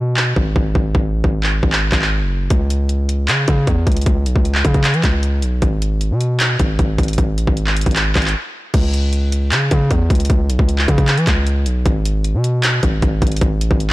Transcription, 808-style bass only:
Already playing: B2
0.36 G#1
0.56 G#1
0.75 G#1
0.95 G#1
1.14 A1
1.24 G#1
1.63 G#1
1.92 G#1
2.21 F#1
2.50 C#2
3.28 C#3
3.48 C#3
3.67 E2
3.87 C#2
4.06 C#2
4.26 B1
4.36 C#2
4.65 C#3
4.94 E3
5.04 C#2
5.43 B1
5.62 G#1
6.11 B2
6.60 G#1
6.79 G#1
6.98 G#1
7.18 G#1
7.38 A1
7.47 G#1
7.86 G#1
8.16 G#1
8.74 C#2
9.52 C#3
9.71 C#3
9.91 E2
10.10 C#2
10.30 C#2
10.49 B1
10.59 C#2
10.88 C#3
11.17 E3
11.27 C#2
11.66 B1
11.86 G#1
12.34 B2
12.83 G#1
13.02 G#1
13.22 G#1
13.41 G#1
13.61 A1
13.71 G#1

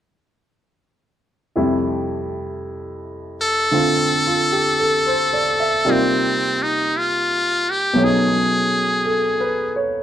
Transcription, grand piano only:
1.56 F2 C3 G3 A3 E4
3.71 D3 A3 C4 F4
4.27 F4
4.52 G4
4.80 A4
5.07 C5
5.33 D5
5.60 E5
5.85 C3 G3 A#3 D#4 F4 D5
7.93 B2 F#3
7.98 A3 C#4
8.02 D#4 G#4
9.06 A4
9.40 B4
9.76 C#5

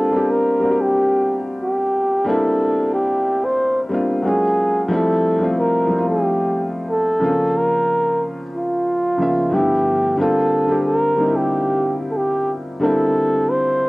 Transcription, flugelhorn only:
Already playing: A4
0.31 A#4
0.81 G4
1.62 G4
2.28 A4
2.94 G4
3.45 C5
4.27 G#4
4.93 A4
5.58 A#4
6.09 G4
6.91 A4
7.57 A#4
8.55 F4
9.54 G4
10.19 A4
10.86 A#4
11.36 G4
12.11 A4
12.17 G4
12.83 A4
13.49 C5

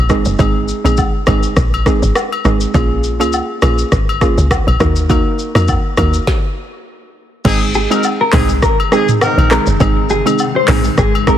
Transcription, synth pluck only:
0.09 G#3 C4 D#4 G#4
0.39 G#3 C4 D#4 G#4
0.84 G#3 C4 D#4 G#4
1.27 G#3 C4 D#4 G#4
1.86 G#3 C4 D#4 G#4
2.45 G#3 C4 D#4 G#4
2.74 A#3 C#4 F4 G#4
3.20 A#3 C#4 F4 G#4
3.62 A#3 C#4 F4 G#4
4.21 A#3 C#4 F4 G#4
4.80 A#3 D#4 F#4 A#4
5.09 A#3 D#4 F#4 A#4
5.55 A#3 D#4 F#4 A#4
5.98 A#3 D#4 F#4 A#4
7.45 G#3 C4 D#4 G#4
7.90 G#3 C4 D#4 G#4
8.33 G#3 C4 D#4 G#4
8.92 G#3 C4 D#4 G#4
9.51 G#3 C4 D#4 G#4
9.80 G#3 C4 D#4 G#4
10.26 G#3 C4 D#4 G#4
10.68 G#3 C4 D#4 G#4
11.27 G#3 C4 D#4 G#4

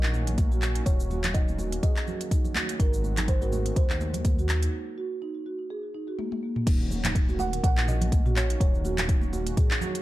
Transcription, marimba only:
0.03 D#4
0.28 A#3
0.52 F#4
0.76 D#4
1.11 F#4
1.35 D#4
1.59 F#4
1.83 G#4
2.08 F#4
2.32 D#4
2.56 F#4
2.80 D#4
3.18 D#4
3.42 F#4
3.66 A#4
3.91 D#4
4.15 A#3
4.39 F#4
4.63 D#4
4.98 F#4
5.22 D#4
5.46 F#4
5.70 G#4
5.94 D#4
6.08 F#4
6.19 A#3
6.43 A#3
6.56 A#3
6.67 D#4
7.05 D#4
7.29 F#4
7.53 A#4
7.77 D#4
8.02 A#3
8.26 F#4
8.50 D#4
8.85 F#4
9.09 D#4
9.33 F#4
9.57 G#4
9.82 F#4

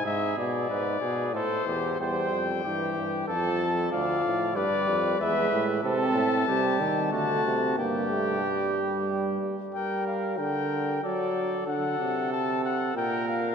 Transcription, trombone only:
1.99 G3
2.64 E3
3.28 F3
3.92 F3
4.55 G3
5.19 G#3
5.83 C4
6.48 G3
7.12 A3
7.77 A#3
8.09 A3
8.42 G3
9.74 G3
10.38 D3
11.03 F#3
11.67 D3
11.99 C3
12.95 A#2

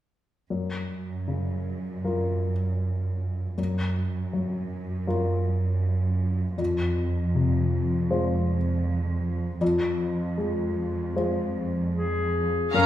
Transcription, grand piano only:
0.50 F#2
1.28 C#3
2.04 F#3 F4 A#4
3.58 F#2
4.33 F#3
5.07 F#3 F4 A#4
6.58 F2
7.35 C3
8.10 G#3 F4 C5
9.61 F2
10.38 G#3
11.16 G#3 F4 C5
12.74 F#2

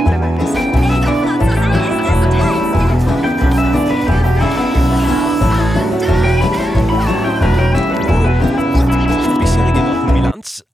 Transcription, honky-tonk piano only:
0.05 B4 E5 G#5
0.22 B4 E5 G#5
0.39 B4 E5 G#5
0.56 B4 E5 G#5
0.72 B4 E5 G#5
0.90 B4 E5 F#5
1.06 B4 E5 G#5
1.23 B4 E5 B5
1.39 C#5 E5 A5
1.56 C#5 E5 A5
1.73 C#5 E5 G5
1.89 C#5 E5 G5
2.06 C#5 E5 A5
2.23 C#5 E5 A5
2.39 C#5 E5 A5
2.56 C#5 E5 A5
2.73 B4 E5 G#5
2.90 B4 E5 G#5
3.07 B4 E5 G#5
3.23 B4 E5 B5
3.40 B4 E5 B5
3.57 B4 E5 G#5
3.75 B4 E5 G#5
3.90 B4 E5 B5
4.07 B4 E5 G#5
4.24 B4 E5 G#5
4.40 B4 E5 G#5
4.56 B4 E5 F#5
4.72 B4 E5 B5
4.90 B4 E5 F#5
5.07 B4 E5 G#5
5.23 B4 E5 B5
5.41 C#5 E5 A5
5.58 C#5 E5 A5
5.75 C#5 E5 A5
5.91 C#5 E5 F#5
6.07 C#5 E5 A5
6.25 C#5 E5 G5
6.42 C#5 E5 A5
6.59 C#5 E5 A5
6.75 C#5 E5 A5
6.92 C#5 E5 G5
7.08 C#5 E5 G5
7.25 C#5 E5 A5
7.41 C#5 E5 A5
7.58 C#5 E5 B5
7.74 C#5 E5 G5
7.92 C#5 E5 A5
8.08 B4 E5 G#5
8.25 B4 E5 G#5
8.40 B4 E5 B5
8.58 B4 E5 B5
8.74 B4 E5 G#5
8.92 B4 E5 G#5
9.09 B4 E5 G#5
9.25 B4 E5 B5
9.42 B4 E5 B5
9.59 B4 E5 F#5
9.76 B4 E5 F#5
9.92 B4 E5 G#5
10.08 B4 E5 B5
10.24 B4 E5 F#5

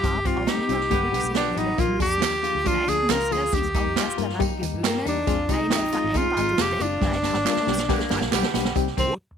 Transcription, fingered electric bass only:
0.04 G1
0.36 A#1
0.58 muted fingered electric bass stroke
0.69 C2
0.91 G1
1.13 B1
1.23 B1
1.56 A1
1.78 A#1
2.00 F2
2.22 D#2
2.55 D2
2.77 muted fingered electric bass stroke
2.88 D2
3.10 C#2
3.31 D2
3.53 D#2
3.86 F2
4.08 muted fingered electric bass stroke
4.18 G2
4.62 D#2
4.73 G2
5.06 E2
5.27 F2
5.49 C2
5.71 A#1
6.04 G#1
6.25 muted fingered electric bass stroke
6.37 G#1
6.58 F1
6.80 F#1
7.02 G1
7.35 G#1
7.56 muted fingered electric bass stroke
7.67 B1
8.11 G1
8.21 B1
8.32 B1
8.54 B1
8.76 C2
8.98 C2

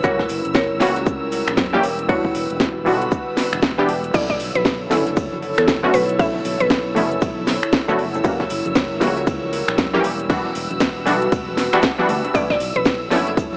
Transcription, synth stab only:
0.03 E3 G3 A#3 C#4 F#4
0.80 E3 G3 A#3 C#4 F#4
1.73 E3 G3 A#3 C#4 G4
2.09 E3 G3 B3 D4 F#4
2.85 E3 G3 B3 D4 F#4
3.78 E3 G3 B3 D4 G4
4.14 D3 A3 B3 C#4 E4
4.90 D3 A3 B3 C#4 E4
5.83 D3 A3 B3 C#4 F#4
6.19 D3 A3 B3 C#4 E4
6.95 D3 A3 B3 C#4 E4
7.88 D3 A3 B3 C#4 F#4
8.24 E3 G3 A#3 C#4 F#4
9.00 E3 G3 A#3 C#4 F#4
9.93 E3 G3 A#3 C#4 G4
10.29 E3 G3 B3 D4 F#4
11.05 E3 G3 B3 D4 F#4
11.73 E3 G3 B3 D4 F#4
11.98 E3 G3 B3 D4 F#4
12.34 D3 A3 B3 C#4 E4
13.10 D3 A3 B3 C#4 E4

